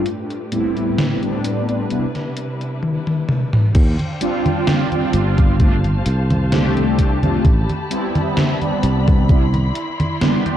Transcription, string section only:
Already playing: A3
0.06 A2 G4 B4
1.90 C3 G3 D4 E4
3.75 D4 C5 F5 G5
5.60 G4 C5 A5
7.44 B5
9.29 E4 D5 C6

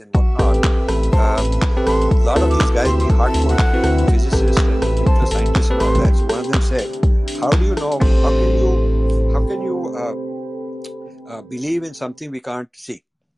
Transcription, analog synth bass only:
0.39 A1
0.88 A1
1.38 A1
1.87 A1
2.36 D2
2.85 D2
3.34 D2
3.84 D2
4.33 A1
4.82 A1
5.31 A1
5.80 A1
8.01 A1

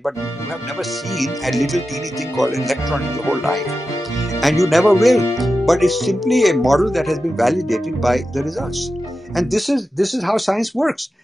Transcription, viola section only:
0.16 A#4
0.38 A#4
0.61 A#4
0.83 A#4
1.05 A#4
1.26 A#4
1.48 A4
1.69 A4
1.91 A4
2.12 A4
2.34 A4
2.56 A4
2.78 A#4
3.00 A#4
3.22 A#4
3.44 A#4
3.66 A#4
3.87 A#4
4.09 A#4
4.30 A#4
4.51 A#4
4.72 A#4
4.94 A#4
5.16 A#4
5.80 D5
6.43 D5
7.07 C5
7.72 C5
8.37 A#4
9.04 A4

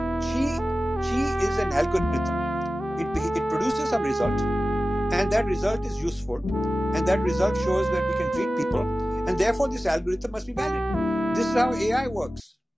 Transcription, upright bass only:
Already playing: E1
2.02 D2
3.14 D2
4.24 G1
6.49 C2
8.33 muted upright bass stroke
8.71 G1
10.56 B1
10.94 E1

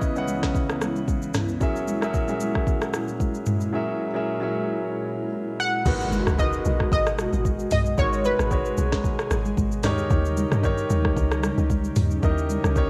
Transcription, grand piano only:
Already playing: C#3 C#4 E4 B4 C#5 D#5
0.16 C#3 C#4 E4 B4 F#5
1.60 F#3 C#4 G#4 A#4 E5
2.01 F#3 C#4 G#4 A#4 E5
2.28 F#3 C#4 G#4 A#4 E5
3.73 F#3 C#4 G#4 A#4 E5
4.14 F#3 C#4 G#4 A#4 E5
4.40 F#3 C#4 G#4 A#4 E5
5.85 G#3 D#4 F#4 A#4 B4
6.38 G#3 D#4 F#4 A#4 B4
7.98 G#3 D#4 F#4 A#4 C#5
8.50 G#3 D#4 F#4 B4 C#5
9.83 D#3 D#4 G4 A#4 C#5
10.63 D#3 D#4 G4 A#4 C#5
12.22 D#3 D#4 E4 A#4 D#5
12.30 G4
12.75 D#3 D#4 G4 A#4 C#5

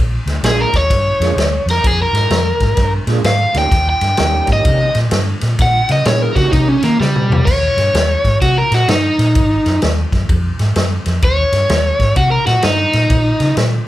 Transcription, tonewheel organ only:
0.44 G#3 A#3 D4 F4 G#4
1.21 G#3 A#3 D4 F4 G#4
3.07 G#3 A#3 D4 F4 G#4
3.54 G3 A#3 C#4 D#4 G4
4.19 G3 A#3 C#4 D#4 G4
6.06 G#3 B3 D4 E4 G#4
6.35 G3 A#3 C#4 D#4 G4

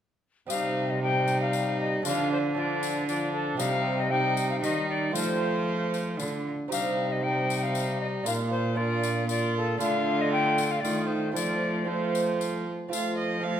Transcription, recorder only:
0.50 F5
0.90 D#5
1.03 G5
1.41 F5
1.81 D#5
2.06 F5
2.32 C5
2.58 D5
3.08 D5
3.32 A4
3.59 F5
4.00 D#5
4.11 G5
4.50 F5
4.62 D#5
4.90 D5
5.16 C5
6.72 F5
7.12 D#5
7.23 G5
7.63 F5
8.01 D#5
8.27 F5
8.51 C5
8.77 D5
9.30 D5
9.57 A4
9.81 F5
10.21 D#5
10.32 G5
10.71 F5
10.81 D5
11.07 C5
11.34 D5
11.88 C5
12.94 F4
13.46 F4

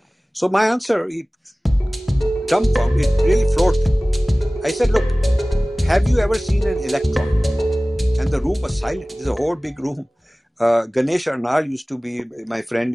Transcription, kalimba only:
1.80 F#4
2.21 A4
2.36 F#4
2.48 F#4
3.03 C#5
3.19 A4
3.31 A4
4.01 F#4
4.41 G#4
4.56 F#4
4.68 F#4
5.23 C#5
5.39 G#4
5.51 G#4
6.21 F#4
6.61 A4
6.76 F#4
6.89 F#4
7.44 C#5
7.59 A4
7.71 A4
8.42 F#4
8.81 A4
8.97 F#4
9.09 F#4
9.64 F#5
9.79 C#5
9.91 F#4
10.06 B4
10.19 E4

